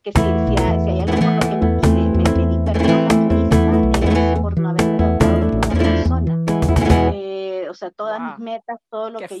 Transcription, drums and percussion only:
0.16 cajon bass medium
0.57 cajon slap medium
1.41 cajon slap medium
1.83 cajon bass medium
2.26 cajon slap medium
3.10 cajon slap loud
3.31 cajon slap soft
3.52 cajon bass medium
3.74 cajon slap soft
3.94 cajon slap medium
4.15 cajon slap soft
4.79 cajon slap loud
5.21 cajon bass medium
5.42 cajon slap soft
5.63 cajon slap medium
6.48 cajon slap medium
6.62 cajon bass medium
6.76 cajon bass medium
6.90 cajon bass medium

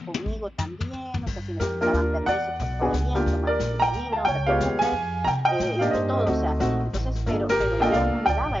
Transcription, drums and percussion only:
0.14 high tom loud
0.26 kick medium
0.58 floor tom loud
0.58 hi-hat pedal medium
0.80 floor tom loud
0.93 floor tom medium
1.14 floor tom loud
1.27 brush sweep soft
1.27 kick medium
1.27 snare soft
1.27 crash medium
1.60 kick soft
1.60 snare medium
1.60 hi-hat pedal medium
1.81 snare soft
1.93 kick soft
1.93 snare soft
2.27 brush sweep soft
2.27 kick soft
2.27 snare soft
2.59 kick soft
2.59 snare soft
2.93 kick soft
2.93 snare medium
2.93 hi-hat pedal medium
3.15 snare soft
3.26 brush sweep soft
3.26 kick soft
3.26 snare soft
3.60 kick soft
3.60 snare medium
3.60 hi-hat pedal medium
3.81 snare soft
3.93 kick soft
3.93 snare soft
4.27 brush sweep soft
4.27 kick soft
4.27 snare soft
4.60 kick soft
4.60 snare medium
4.60 hi-hat pedal medium
4.81 snare medium
4.81 ride medium
5.26 brush sweep soft
5.26 kick soft
5.26 snare soft
5.60 kick soft
5.60 snare medium
5.60 hi-hat pedal medium
5.82 snare medium
5.93 kick soft
5.93 snare soft
6.27 brush sweep soft
6.27 kick soft
6.27 snare soft
6.60 kick soft
6.60 snare soft
6.94 kick soft
6.94 snare medium
6.94 hi-hat pedal medium
7.15 snare soft
7.26 brush sweep soft
7.26 kick soft
7.26 snare soft
7.49 snare medium
7.49 ride medium
7.60 hi-hat pedal soft
7.82 snare soft
7.93 kick soft
7.93 snare soft
8.27 brush sweep soft
8.27 kick soft
8.27 snare soft

